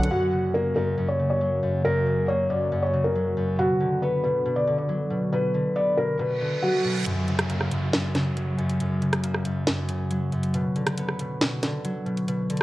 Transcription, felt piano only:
0.11 0.52 F#4 loud
0.54 0.74 A#4 medium
0.76 1.07 A#4 medium
1.08 1.28 C#5 medium
1.30 1.81 C#5 medium
1.85 2.26 A#4 loud
2.28 2.48 C#5 medium
2.50 2.80 D5 medium
2.82 3.02 C#5 medium
3.04 3.55 A#4 medium
3.59 3.99 F#4 loud
4.02 4.22 B4 medium
4.23 4.54 B4 medium
4.56 4.76 D5 medium
4.78 5.29 D5 medium
5.32 5.73 B4 loud
5.76 5.95 D5 medium
5.97 6.17 A#4 medium
6.19 6.60 B4 medium
6.63 6.82 F#4 loud

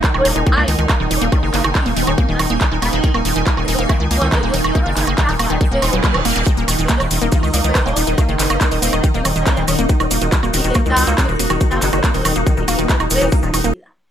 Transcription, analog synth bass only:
0.14 0.22 D#1 medium
0.25 0.33 D#1 medium
0.36 0.43 D#1 medium
0.57 0.65 C#2 medium
0.68 0.76 C#2 loud
0.79 0.86 C#2 medium
1.00 1.08 D#1 medium
1.11 1.18 D#1 medium
1.22 1.29 D#1 medium
1.43 1.51 F#1 medium
1.54 1.61 F#1 loud
1.64 1.72 F#1 loud
1.86 1.93 D#1 medium
1.97 2.04 D#1 medium
2.07 2.15 D#1 medium
2.29 2.36 D#1 medium
2.39 2.47 D#1 loud
2.50 2.58 D#1 medium
2.72 2.79 D#1 medium
2.82 2.90 D#1 loud
2.93 3.01 D#1 loud
3.14 3.22 D#1 medium
3.25 3.33 D#1 loud
3.36 3.43 D#1 loud
3.57 3.65 D#1 medium
3.68 3.76 D#1 medium
3.79 3.86 D#1 medium
4.00 4.08 C#2 medium
4.11 4.18 C#2 loud
4.22 4.29 C#2 medium
4.43 4.51 D#1 medium
4.54 4.61 D#1 medium
4.64 4.72 D#1 medium
4.86 4.93 F#1 medium
4.97 5.04 F#1 loud
5.07 5.15 F#1 loud
5.29 5.36 D#1 medium
5.39 5.47 D#1 loud
5.50 5.58 D#1 medium
5.72 5.79 D#1 medium
5.82 5.90 D#1 loud
5.93 6.01 D#1 medium
6.14 6.22 D#1 medium
6.25 6.33 D#1 medium
6.36 6.43 D#1 medium
6.57 6.65 D#1 medium
6.68 6.76 D#1 loud
6.79 6.86 D#1 medium
7.00 7.08 D#1 medium
7.11 7.18 D#1 loud
7.22 7.29 D#1 medium
7.43 7.51 C#2 medium
7.54 7.61 C#2 loud
7.64 7.72 C#2 medium
7.86 7.93 D#1 medium
7.97 8.04 D#1 loud
8.07 8.15 D#1 loud
8.29 8.36 F#1 medium
8.39 8.47 F#1 loud
8.50 8.58 F#1 loud
8.72 8.79 D#1 medium
8.82 8.90 D#1 medium
8.93 9.01 D#1 medium
9.14 9.22 D#1 medium
9.25 9.33 D#1 loud
9.36 9.43 D#1 medium
9.57 9.65 D#1 medium
9.68 9.76 D#1 loud
9.79 9.86 D#1 medium
10.00 10.08 D#1 medium
10.11 10.18 D#1 loud
10.22 10.29 D#1 loud
10.43 10.51 D#1 medium
10.54 10.61 D#1 medium
10.64 10.72 D#1 loud
10.86 10.93 C#2 medium
10.97 11.04 C#2 loud
11.07 11.15 C#2 medium
11.29 11.36 D#1 medium
11.39 11.47 D#1 medium
11.50 11.58 D#1 loud
11.72 11.79 F#1 medium
11.82 11.90 F#1 loud
11.93 12.01 F#1 loud
12.14 12.22 D#1 medium
12.25 12.33 D#1 loud
12.36 12.43 D#1 medium
12.57 12.65 D#1 medium
12.68 12.76 D#1 medium
12.79 12.86 D#1 medium
13.00 13.08 D#1 medium
13.11 13.18 D#1 loud
13.22 13.29 D#1 loud
13.43 13.51 D#1 medium
13.54 13.61 D#1 loud
13.64 13.72 D#1 loud

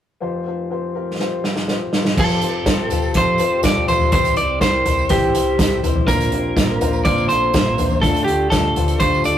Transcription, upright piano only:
0.21 2.13 F1 soft
0.21 2.13 F2 medium
0.21 0.42 C4 medium
0.21 0.42 F4 medium
0.21 0.42 G4 medium
0.21 0.43 C5 medium
0.46 0.67 C4 medium
0.46 0.68 F4 medium
0.46 0.68 G4 medium
0.46 0.68 C5 medium
0.70 0.91 C4 medium
0.70 0.92 F4 medium
0.70 0.92 G4 medium
0.70 0.92 C5 medium
0.95 1.16 C4 medium
0.95 1.16 F4 medium
0.95 1.16 G4 medium
0.95 1.16 A#4 medium
1.20 1.41 C4 medium
1.20 1.41 F4 medium
1.20 1.41 G4 medium
1.20 1.41 C5 medium
1.44 1.65 C4 medium
1.44 1.65 F4 medium
1.44 1.66 G4 medium
1.44 1.66 C5 medium
1.69 1.90 C4 medium
1.69 1.90 F4 medium
1.69 1.90 G4 medium
1.69 1.90 C5 medium
1.93 2.14 C4 medium
1.93 2.14 F4 medium
1.93 2.15 G4 medium
1.93 2.15 C5 medium
2.18 2.38 C4 medium
2.18 2.39 F4 medium
2.18 2.39 G4 medium
2.18 2.39 A4 medium
2.42 2.63 C4 medium
2.42 2.63 F4 medium
2.42 2.63 G4 medium
2.42 2.63 C5 medium
2.66 2.87 C4 medium
2.66 2.87 F4 medium
2.66 2.88 G4 medium
2.66 2.88 C5 medium
2.91 3.12 C4 medium
2.91 3.12 F4 medium
2.91 3.12 G4 medium
2.91 3.12 A4 medium
3.15 3.36 C4 medium
3.15 3.36 F4 medium
3.15 3.37 G4 medium
3.15 3.37 A4 medium
3.39 3.60 C4 medium
3.39 3.61 F4 medium
3.39 3.61 G4 medium
3.39 3.61 C5 medium
3.64 3.85 C4 medium
3.64 3.85 F4 medium
3.64 3.85 G4 medium
3.64 3.85 C5 medium
3.89 4.09 C4 medium
3.89 4.09 F4 medium
3.89 4.10 G4 medium
3.89 4.10 A4 medium
4.12 4.82 C3 medium
4.12 4.33 C4 medium
4.12 4.33 E4 medium
4.12 4.34 G4 medium
4.12 4.34 C5 loud
4.37 4.58 C4 medium
4.37 4.58 E4 medium
4.37 4.58 G4 medium
4.37 4.58 D5 medium
4.60 4.82 C4 medium
4.60 4.82 E4 medium
4.60 4.82 G4 medium
4.60 4.82 A#4 medium
4.84 5.06 C4 medium
4.84 5.06 E4 medium
4.84 5.06 G4 medium
4.84 5.07 C5 medium
5.09 5.30 C4 loud
5.09 5.31 E4 medium
5.09 5.31 G4 medium
5.09 5.31 C5 loud
5.33 5.55 C4 medium
5.33 5.55 E4 medium
5.33 5.55 G4 medium
5.33 5.55 C5 medium
5.57 5.79 C4 medium
5.57 5.80 G4 medium
5.57 5.80 A4 medium
5.83 6.04 C4 medium
5.83 6.04 E4 medium
5.83 6.05 G4 medium
5.83 6.05 C5 medium
6.06 6.77 A#2 medium
6.06 6.28 C4 medium
6.06 6.28 D4 medium
6.06 6.28 F4 medium
6.06 6.29 A#4 loud
6.31 6.53 C4 medium
6.31 6.53 D4 medium
6.31 6.53 F4 medium
6.31 6.53 G4 medium
6.56 6.77 C4 medium
6.56 6.77 D4 medium
6.56 6.78 F4 medium
6.56 6.78 A#4 medium
6.80 7.02 C4 medium
6.80 7.02 D4 medium
6.80 7.02 F4 medium
6.80 7.02 C5 medium
7.05 7.26 C4 medium
7.05 7.26 D4 medium
7.05 7.26 F4 medium
7.05 7.27 C5 loud
7.29 7.50 C4 medium
7.29 7.51 D4 medium
7.29 7.51 F4 medium
7.29 7.51 A4 medium
7.54 7.75 C4 medium
7.54 7.75 D4 medium
7.54 7.75 F4 medium
7.54 7.75 C5 medium
7.78 7.99 C4 medium
7.78 7.99 D4 medium
7.78 8.00 F4 medium
7.78 8.00 C5 medium
8.02 8.72 D3 medium
8.02 8.24 A3 medium
8.02 8.24 D4 medium
8.02 8.24 F4 medium
8.02 8.24 A4 medium
8.27 8.48 A3 medium
8.27 8.48 D4 medium
8.27 8.49 F4 medium
8.27 8.49 A4 medium
8.51 8.72 A3 medium
8.51 8.73 D4 medium
8.51 8.73 F4 medium
8.51 8.73 G4 medium
8.76 8.97 A3 medium
8.76 8.97 D4 medium
8.76 8.97 F4 medium
8.76 8.97 C5 medium
8.99 9.21 A3 medium
8.99 9.21 D4 medium
8.99 9.21 F4 medium
8.99 9.22 G4 medium
9.24 9.37 A3 medium
9.24 9.37 D4 medium
9.24 9.37 F4 medium
9.24 9.37 A4 medium

